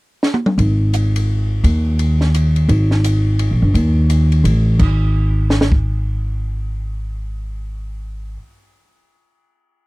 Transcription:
0.23 snare
0.34 high tom
0.46 mid tom
0.58 upright bass G#1, kick, ride
0.93 hi-hat pedal, ride
1.16 ride
1.64 upright bass D#2, kick, ride
1.99 ride
2.21 snare
2.34 hi-hat pedal, ride
2.56 ride
2.69 upright bass G#1, kick, ride
2.91 snare
3.04 hi-hat pedal, ride
3.39 ride
3.51 upright bass A#1
3.62 upright bass G1
3.74 upright bass D#2, kick, ride
4.10 hi-hat pedal, ride
4.32 ride
4.44 upright bass A1, ride
4.79 upright bass G#1, kick, crash
5.50 snare
5.61 snare
5.72 kick

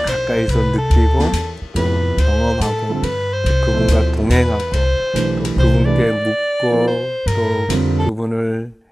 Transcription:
0.05 upright bass B1, soprano saxophone C5, hi-hat pedal, ride
0.47 upright bass C2, soprano saxophone B4, ride
0.78 soprano saxophone A4
0.90 upright bass D2, ride
1.19 snare
1.32 upright bass E2, hi-hat pedal, ride
1.61 muted upright bass stroke
1.75 upright bass F2, grand piano C3 F3 B3 E4 G4, soprano saxophone B4, ride
2.17 upright bass D2, soprano saxophone C5, ride
2.60 upright bass A2, soprano saxophone A4, hi-hat pedal, ride
2.89 grand piano D3 G3 C4 F4 A4
3.02 upright bass G2, soprano saxophone B4, ride
3.34 soprano saxophone C5
3.44 upright bass C2, ride
3.73 grand piano B2 F3 E4 A4 C5
3.88 upright bass D2, hi-hat pedal, ride
4.30 upright bass E2, soprano saxophone B4, hi-hat pedal, ride
4.59 ride
4.72 upright bass C2, soprano saxophone C5, ride
5.00 muted upright bass stroke
5.14 upright bass B1, grand piano E3 A3 D4 G4 B4, hi-hat pedal, ride
5.45 ride
5.56 upright bass C2, soprano saxophone C5
5.85 grand piano E3 A3 D4 G4 B4, soprano saxophone D5
6.70 grand piano F3 B3 E4 A4 C5
6.87 soprano saxophone C5
7.26 upright bass G2, soprano saxophone A#4, ride
7.69 upright bass F2, grand piano D3 G3 C4 F4 A#4, hi-hat pedal, ride
7.99 soprano saxophone A4

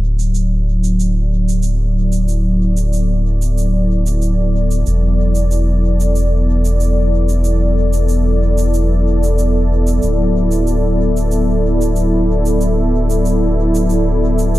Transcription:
Already playing: sub bass D1, analog synth pad F#3 B3 E4 A4 D5
0.19 shaker
0.35 shaker
0.84 shaker
1.00 shaker
1.49 shaker
1.63 shaker
2.13 shaker
2.28 shaker
2.77 shaker
2.93 shaker
3.42 shaker
3.58 shaker
4.07 shaker
4.22 shaker
4.71 shaker
4.87 sub bass E1, shaker
5.35 shaker
5.51 shaker
6.00 shaker
6.16 shaker
6.65 shaker
6.80 shaker
7.29 shaker
7.44 shaker
7.93 shaker
8.09 shaker
8.58 shaker
8.74 shaker
9.23 shaker
9.39 shaker
9.87 shaker
10.03 sub bass D1, analog synth pad F#3, shaker
10.52 shaker
10.67 shaker
11.17 shaker
11.31 shaker
11.82 shaker
11.96 shaker
12.46 shaker
12.61 shaker
13.10 shaker
13.26 shaker
13.75 shaker
13.90 shaker
14.39 shaker
14.55 shaker

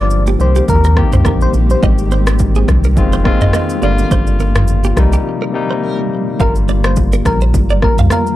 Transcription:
Already playing: sub bass G1, tine electric piano F3 A#3 D4 G4, ambient pad F3 G3 A#3 G4
0.00 soft synth lead D5
0.10 shaker
0.27 clean electric guitar G4, high conga, shaker
0.39 sub bass C2, tine electric piano D#3 A#3 C4 G4, ambient pad D#3 C4, soft synth lead C5, low conga, shaker
0.55 clean electric guitar G4, shaker
0.68 sub bass D#2, soft synth lead A#4, kick, low conga, shaker
0.84 clean electric guitar A#4, high conga, shaker
0.96 tine electric piano D3 A#3 C4 G4, kick, cross-stick, high conga
1.02 tine electric piano D#3
1.12 sub bass C2, clean electric guitar C5, mid tom, shaker
1.25 sub bass A#1, clean electric guitar A#4, kick, cross-stick, high conga, shaker
1.41 soft synth lead C5, shaker
1.53 sub bass A#1, high conga, shaker
1.70 soft synth lead C5, high conga, shaker
1.81 sub bass G#1, tine electric piano D#3 G#3 C4 G4, ambient pad D#3 G#3, clean electric guitar D#5, kick, low conga, shaker
1.98 shaker
2.11 clean electric guitar C5, high conga, shaker
2.27 cross-stick, shaker
2.39 kick, shaker
2.55 clean electric guitar G#4, high conga, shaker
2.68 sub bass C2, kick, cross-stick, low conga, shaker
2.84 clean electric guitar A#4, shaker
2.96 sub bass F1, tine electric piano D#3 G#3 C4 F4, ambient pad F3 F4, kick, low conga, shaker
3.13 clean electric guitar C5, high conga, shaker
3.24 tine electric piano D#3 G#3 C4 F4, kick, cross-stick, high conga
3.41 sub bass G#1, clean electric guitar D#5, mid tom, shaker
3.53 clean electric guitar D#5, cross-stick, high conga, shaker
3.69 shaker
3.81 sub bass G1, tine electric piano D3 G3 A#3 F4, ambient pad G3 A#3, clean electric guitar D5, high conga, shaker
3.98 clean electric guitar C5, high conga, shaker
4.11 sub bass G1, clean electric guitar C5, kick, low conga, shaker
4.27 shaker
4.40 clean electric guitar A#4, high conga, shaker
4.55 cross-stick, mid tom, shaker
4.67 shaker
4.84 clean electric guitar G4, high conga, shaker
4.96 sub bass C2, tine electric piano C3 G3 A#3 D#4, ambient pad C3 D#3 D#4, kick, cross-stick, low conga, shaker
5.13 clean electric guitar G4, shaker
5.42 clean electric guitar A#4
5.53 tine electric piano C3 G3 A#3 D#4
5.71 clean electric guitar C5
5.83 clean electric guitar A#4
6.39 sub bass G1, tine electric piano D3 G3 A#3 F4, ambient pad D3 F3 G3 A#3 F4, soft synth lead A#4, clean electric guitar F5, kick, low conga, shaker
6.56 shaker
6.68 clean electric guitar D5, high conga, shaker
6.84 soft synth lead C5, cross-stick, shaker
6.96 kick, shaker
7.12 clean electric guitar A#4, high conga, shaker
7.25 sub bass A#1, soft synth lead A#4, kick, cross-stick, low conga, shaker
7.41 clean electric guitar C5, shaker
7.54 sub bass G1, kick, shaker
7.70 clean electric guitar D5, shaker
7.82 soft synth lead A#4, kick, cross-stick, high conga
7.98 sub bass C2, clean electric guitar F5, mid tom, shaker
8.10 soft synth lead A#4, clean electric guitar F5, cross-stick, high conga, shaker
8.27 shaker

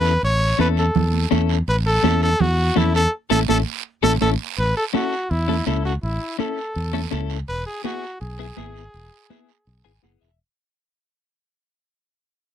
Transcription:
Already playing: fingered electric bass E2, clean electric guitar C#4 E4 A4, trumpet B4
0.05 short guiro
0.23 fingered electric bass A1, trumpet C#5, long guiro
0.59 fingered electric bass E2, clean electric guitar C#4 E4 A4, trumpet B4, high conga, short guiro
0.77 trumpet A4, short guiro
0.95 fingered electric bass E2, low conga, long guiro
1.14 high conga
1.31 fingered electric bass E2, clean electric guitar C#4 E4 A4, high conga, short guiro
1.49 short guiro
1.68 fingered electric bass A1, trumpet B4, long guiro
1.87 trumpet A4
2.04 fingered electric bass E2, clean electric guitar C#4 E4 A4, high conga, short guiro
2.22 trumpet A4, short guiro
2.40 fingered electric bass E2, trumpet F#4, low conga, long guiro
2.76 fingered electric bass E2, clean electric guitar C#4 E4 A4, trumpet E4, high conga, low conga, short guiro
2.94 trumpet A4, short guiro
3.30 fingered electric bass A1, clean electric guitar C#4 E4 A4, trumpet A4, high conga, long guiro
3.48 fingered electric bass A1, clean electric guitar C#4 E4 A4, trumpet A4, high conga, long guiro
4.03 fingered electric bass A1, clean electric guitar C#4 E4 A4, trumpet A4, high conga, long guiro
4.21 fingered electric bass A1, clean electric guitar C#4 E4 A4, trumpet A4, high conga, long guiro
4.58 fingered electric bass A1, trumpet B4, long guiro
4.77 trumpet A4
4.94 clean electric guitar C#4 E4 A4, trumpet F#4, high conga, short guiro
5.13 short guiro
5.30 fingered electric bass E2, trumpet E4, long guiro
5.48 clean electric guitar C#4 E4 A4, high conga
5.67 fingered electric bass C#2, clean electric guitar C#4 E4 A4, trumpet E4, high conga, short guiro
5.85 trumpet F#4, short guiro
6.03 fingered electric bass A1, trumpet E4, long guiro
6.39 clean electric guitar C#4 E4 A4, trumpet A4, high conga, short guiro
6.57 short guiro
6.76 fingered electric bass E2, long guiro
6.93 clean electric guitar C#4 E4 A4, high conga
7.11 fingered electric bass C#2, clean electric guitar C#4 E4 A4, high conga, short guiro
7.30 short guiro
7.48 fingered electric bass E1, trumpet B4, long guiro
7.66 trumpet G#4
7.84 clean electric guitar B3 E4 G#4, trumpet F#4, high conga, short guiro
8.03 short guiro
8.20 fingered electric bass B1, trumpet G#4, long guiro
8.39 clean electric guitar B3 E4 G#4
8.57 fingered electric bass G#1, clean electric guitar B3 E4 G#4, high conga, short guiro
8.76 short guiro
8.94 fingered electric bass E1, long guiro
9.30 clean electric guitar B3 E4 G#4, high conga, short guiro
9.49 short guiro
9.67 fingered electric bass B1, long guiro
9.85 fingered electric bass G#1, clean electric guitar B3 E4 G#4 G#5
10.02 fingered electric bass F#1, clean electric guitar B3 E4 G#4 F#5, high conga, short guiro
10.21 fingered electric bass E1, clean electric guitar E5, short guiro

